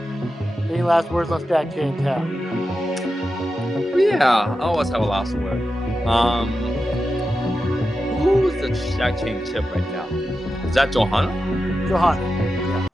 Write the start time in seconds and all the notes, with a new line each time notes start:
Already playing: C#3 G#3 E4
0.22 B2
0.40 G#2
0.58 G#2
0.75 B2
1.10 E2
1.28 F#2 F#3
1.58 A#4
1.63 E3
1.76 C#4
1.81 C#3
1.96 C#3 F#4
2.16 E3
2.51 A#2
2.69 F#2
3.05 C#4
3.22 F#2
3.40 F#2
3.58 A#2
3.75 C#3
3.93 C#4
4.10 B1 B2 B3 C#5
4.46 A2
4.53 C#5
4.63 F#2
4.81 F#2
4.99 A2
5.34 D2
5.52 B2 D4
5.87 A2
6.05 F#2
6.22 F#2
6.40 A2
6.75 D2
6.93 B2
7.28 A2
7.46 F#2
7.63 F#2
7.81 A2
8.16 D2
8.34 B2
8.69 A2
8.87 F#2
9.04 F#2
9.22 A2
9.57 D2
9.75 F#1 F#2 F#3
9.96 C#4
10.11 E2
10.28 C#2
10.46 C#2
10.63 E2
10.87 B4
10.98 A2
11.16 F#2
11.51 E2
11.69 C#2
11.87 C#2
12.04 E2
12.40 A2
12.57 F#2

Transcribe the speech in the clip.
any last words on Stack Chain, Tao? Yeah, I always have a last word. Um, who's the stack chain tip right now? Is that Johanna? Johanna. Yeah.